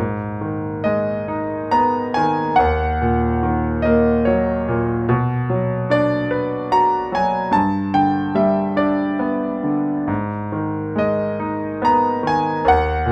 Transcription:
grand piano
Already playing: G#2
0.41 D#3
0.84 G#3 D#5
1.28 D#4
1.71 B3 A#5
2.14 D#3 G#5
2.56 D#2 F#5
3.01 A#2
3.43 D#3
3.82 A#3 D#5
4.25 F#3 C#5
4.68 A#2
5.09 B2
5.50 F#3
5.90 D4 D5
6.31 B4
6.72 F#4 A#5
7.12 F#3 G#5
7.51 G2 A5
7.94 D3 G5
8.35 G3 E5
8.76 D4 D5
9.19 B3
9.63 D3
10.07 G#2
10.52 D#3
10.96 G#3 D#5
11.40 D#4
11.82 B3 A#5
12.23 D#3
12.27 G#5
12.65 D#2 F#5
13.06 A#2

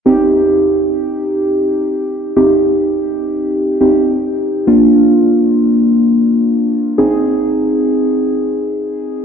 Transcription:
synth keys
0.06 C4 D#4 G4
2.36 C4 D#4 G4
3.81 C4 D#4 G4
4.67 A#3 D4 F4
6.98 C4 D#4 G#4

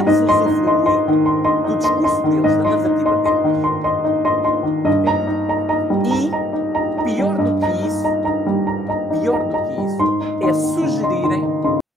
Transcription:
upright piano
0.06 G#2 D#5
0.29 D#5 C6
0.46 D#4
0.67 D#5 C6
0.86 D#5 C6
1.08 D#3
1.26 C6
1.45 D#5 C6
1.64 D#4
1.84 D#5 C6
2.04 D#5 C6
2.24 D#3
2.44 G#2 D#5
2.65 D#5 C6
2.85 D#4
3.06 D#5 C6
3.25 D#5 C6
3.44 D#3
3.64 C6
3.84 D#5 C6
4.04 D#4
4.25 D#5 C6
4.44 D#5 C6
4.63 D#3
4.85 G2 D#5
5.07 D#5 A#5
5.27 D#4
5.49 D#5 A#5
5.69 D#5 A#5
5.90 G3
6.11 A#5
6.33 D#5 A#5
6.53 D#4
6.74 D#5 A#5
6.97 D#5 A#5
7.19 G3
7.38 G2 D#5
7.62 D#5 A#5
7.83 D#4
8.04 D#5 A#5
8.24 D#5 A#5
8.46 G3
8.67 A#5
8.88 D#5 A#5
9.10 D#4
9.33 D#5 A#5
9.54 D#5 A#5
9.78 G3
9.99 G#2 C6
10.21 D#4
10.43 D#3 D#5 C6
10.64 D#3
10.82 C#3 D#4
11.03 D#5 C6
11.23 D#3 C6
11.43 D#4
11.64 C#3 D#5 C6

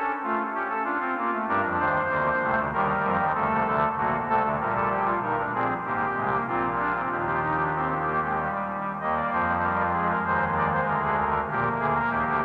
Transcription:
pipe organ
Already playing: C#4 A4
0.24 A3 F4
0.54 C#4 G4
0.69 A4
0.84 D4 F4
1.01 C4
1.17 A#3
1.33 A3
1.48 G2 G3 D4 A#4
1.63 F2 F3
1.79 D#2 D#3 C5
2.10 D2 D3 A#3
2.42 C2 C3 A3
2.58 D2 D3
2.73 D#2 D#3 G3 A#4
3.04 F2 F3
3.19 D#2 D#3
3.34 D2 D3 A3 A4
3.50 C2 C3
3.66 D2 D3
3.97 A#1 A#2 A#3 F#4
4.28 C2 C3 A3 A4
4.44 D2 D3
4.60 A#1 A#2 G3 A#4
4.75 A4
4.91 G4
5.07 F4
5.22 G1 G2 D#4 A#4
5.39 D4
5.54 A#1 A#2 C4 G#4
5.85 G#1 G#2 A#3 G4
6.17 C2 C3 G#3
6.32 A#3
6.47 A#1 A#2 C4 F4
6.79 D4
6.95 C4
7.11 D#2 D#3 G4
7.18 F4
7.26 F4 G4
7.44 D#4
7.60 D4
7.75 C4
8.06 A#3
8.22 G#3
8.38 G3
9.00 D#2 D#3 A#3 D#5
9.16 D5
9.32 F2 F3 C5
9.63 G3 A#4
9.94 G#3 G#4
10.09 A#4
10.25 D#2 D#3 C5
10.56 D5
10.72 C5
10.87 D2 D3 A#4
11.02 G#4
11.19 A#4
11.49 A#1 A#2 A#3 G4
11.80 D2 D3 G#4
11.95 A#4
12.10 D#2 D#3 G4
12.27 D2 D3

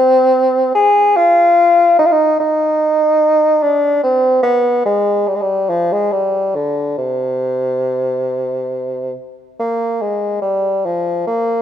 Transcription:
bassoon
Already playing: C4
0.75 G#4
1.16 F4
1.99 D#4
2.05 F4
2.12 D#4
2.40 D#4
3.62 D4
4.04 C4
4.43 B3
4.85 G#3
5.28 G3
5.35 G#3
5.41 G3
5.69 F3
5.92 G#3
6.12 G3
6.55 D3
6.98 C3
9.60 A#3
10.01 G#3
10.41 G3
10.86 F3
11.27 A#3

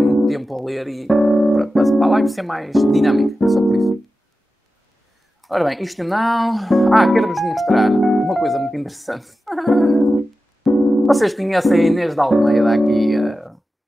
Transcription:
tine electric piano
Already playing: A3 C#4 D4 F#4 B4
1.09 A3 D4 F#4 C#5 D5
1.75 A3 C#4 D4 F#4 C#5
2.75 A3 C#4 D4 F#4 G#4
3.41 G#3 B3 D#4 F#4 A#4
6.70 G#3 B3 D#4 F#4 C#5
7.04 B5
7.37 G#5
7.57 F5
7.69 G#3 B3 D#4 F#4 G#4 F#5
8.03 F#5
8.36 F5
9.67 A3 C#4 D4 F#4 B4
10.66 A3 C#4 D4 F#4 B4
11.65 A3 C#4 D4 F#4 B4
12.31 A3 D4 F#4 C#5 D5

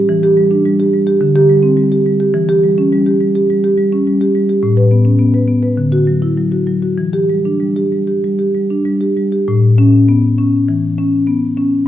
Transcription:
marimba
0.09 E3
0.23 G4
0.37 G3
0.51 D4
0.65 G3
0.80 G4
0.93 G3
1.07 G4
1.21 D3
1.36 G4
1.49 G3
1.63 C4
1.77 G3
1.92 G4
2.06 G3
2.20 G4
2.34 E3
2.49 G4
2.63 G3
2.78 C#4
2.92 G3
3.06 G4
3.20 G3
3.35 G4
3.50 G3
3.64 G4
3.77 G3
3.92 C#4
4.07 G3
4.21 G4
4.35 G3
4.49 G4
4.63 A2
4.77 B4
4.91 B3
5.05 C#4
5.19 B3
5.34 B4
5.48 B3
5.63 B4
5.77 D3
5.92 F#4
6.07 F#3
6.22 E4
6.37 F#3
6.52 F#4
6.67 F#3
6.82 F#4
6.98 E3
7.13 G4
7.29 G3
7.45 D4
7.60 G3
7.76 G4
7.92 G3
8.07 G4
8.24 G3
8.39 G4
8.55 G3
8.70 D4
8.85 G3
9.01 G4
9.17 G3
9.32 G4
9.48 A2
9.78 C#4
10.09 B3
10.38 C#4
10.69 E3
10.98 C#4
11.27 B3
11.57 C#4

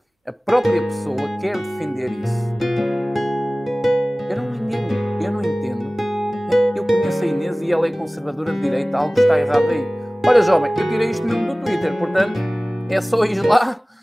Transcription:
nylon-string guitar
0.49 G#4
0.64 G#2 G#3 B3 D#4 A#4
1.18 G#4
1.54 F#4
2.07 G#3
2.23 A#2
2.60 B2 F4
2.76 C#3 G#3 B3
3.16 G#4
3.66 B4
3.84 B4
4.19 G#3
4.36 B2
4.72 A#2 G#4
4.89 G#2 G#3 B3 F#4
5.43 A#4
5.80 F#4
5.99 G#4
6.33 G#3
6.52 B4
6.89 A#4
7.03 D#3 G3 C#4 G4
7.93 G4
8.46 G3
8.63 C#4
9.00 G4
9.15 G#2 G#3 B3 F#4 B4
9.54 A#4
9.69 B3
10.24 G#4
10.76 D#3 F#4
11.13 E3
11.28 F3 G#3 D#4 F4
11.66 G#4
11.81 F#3
12.18 G#3 F#4
12.35 A#2 F#3 D4
12.90 D4
13.41 D#3 F#3 C#4 F#4 A#4

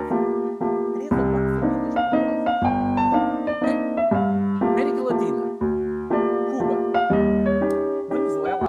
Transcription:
grand piano
0.10 A3 A#3 F4 G4
0.60 A3 A#3 F4 G4
1.11 C2 C3
1.62 A#3 C4 D4 D#4
1.96 F5
2.12 A#3 C4 D4 D#4 D#5
2.46 F5
2.62 G1 G5
2.97 A5
3.12 A#3 C4 D4 D#4 F5
3.47 D5
3.61 A#3 C4 D4 D#4 D#5
3.97 E5
4.11 G2 F5
4.61 A3 A#3 F4 G4
5.10 A3 A#3 F4 G4
5.61 D2
6.10 A3 A#3 F4 G4 D5
6.60 A3 A#3 F4 G4
6.94 F5
7.10 D#2 G3 D#5
7.46 C#5
7.61 C#4 D#4 G4
8.10 C#4 D#4 G4
8.45 F#5
8.61 D2

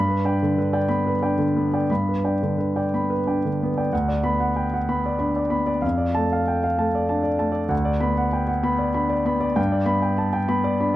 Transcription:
grand piano
Already playing: G2 B5
0.08 B4
0.25 D4 D5 G5
0.42 D3
0.58 D3 B4
0.73 D5 G5
0.88 B3 B5
1.07 B4
1.22 D4 D5 G5
1.39 D3
1.56 B3 B4
1.73 D5 G5
1.90 G2 B5
2.09 B4
2.24 D4 D5 G5
2.43 D3
2.58 D3 B4
2.76 D5 G5
2.94 B3 B5
3.10 B4
3.27 D4 D5 G5
3.45 D3
3.63 B3 B4
3.77 D5 G5
3.93 D2 F#5
4.08 D5
4.24 B3 B5
4.40 F#5
4.56 G5
4.74 F#5
4.89 B3 B5
5.06 D5
5.19 D4 B5
5.36 D5
5.50 B3 B5
5.66 D5
5.82 F2 F5
5.98 D5
6.15 A3 A5
6.33 F5
6.48 G5
6.64 F5
6.78 A3 A5
6.95 D5
7.09 D4 A5
7.23 D5
7.39 A3 A5
7.52 D5
7.69 D2 F#5
7.85 D5
8.00 B3 B5
8.17 F#5
8.33 G5
8.48 F#5
8.63 B3 B5
8.78 D5
8.94 D4 B5
9.09 D5
9.25 B3 B5
9.40 D5
9.56 G2 G5
9.72 D5
9.86 B3 B5
10.02 G5
10.18 A5
10.33 G5
10.48 B3 B5
10.64 D5
10.79 D4 B5

